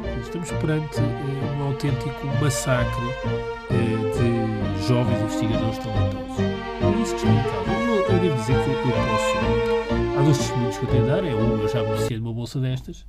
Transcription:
0.03 A#1 A#2 A#3 G4 D5
0.27 A4
0.49 A#1 A#2 A#4 D5
0.96 A#1 A#2 G4 D5
1.42 A#1 A#2 A4 D5
1.86 A#1 A#2 A#4 D5
2.31 A#1 A#2 D5
2.77 A#1 A#2 C5 D5
3.24 A#1 A#2 A#4 D5
3.71 G1 G2 C4 A4 D#5
4.16 G1 G2 G4 D#5
4.61 G1 G2 A#3 D#4 D#5
5.03 G1 G2 C4
5.08 D#5
5.51 G1 G2 D#5
5.94 G1 G2 D#5
6.36 G1 G2 A#3 G4 D#5
6.80 G1 G2 F4 D#5
7.23 A1 A2 G4 G5
7.45 A4
7.65 A1 A2 C#5 G5
8.07 A1 A2 A3 A4 G5
8.51 A1 A2 A#4 G5
8.95 A#1 A#2 C5 D5
9.41 A#1 A#2 A#4 D5
9.89 A#1 A#2 D4 F4 D5
10.38 A#1 A#2 G4 D5
10.88 A1 A2 C#4 A4 C#5
11.40 A1 A2 C#5
11.94 A1 A2 C#5

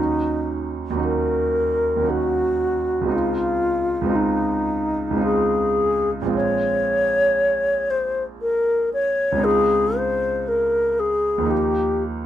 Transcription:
Already playing: D#2 F#3 C#4 D#4 F#4
0.90 D#2 F#3
0.95 C#4 D#4
1.00 F#4 A#4
1.96 D#2 F#3
2.02 C#4 D#4
2.07 F#4
3.01 C#2 G#3
3.06 C4 D#4
3.11 F4
3.15 F4
4.01 C#2 G#3
4.06 C4 D#4
4.11 F4
4.16 D#4
5.11 C#2 G#3
5.16 C4 D#4
5.21 F4 G#4
6.22 A#1 G#3
6.27 C4 F4
6.36 C#5
7.90 C5
8.42 A#4
8.94 C#5
9.32 C#2 G#3
9.37 C4 D#4
9.42 F4 G#4
9.97 C5
10.48 A#4
11.00 G#4
11.38 D#2 F3
11.42 A#3 D#4
11.51 G4

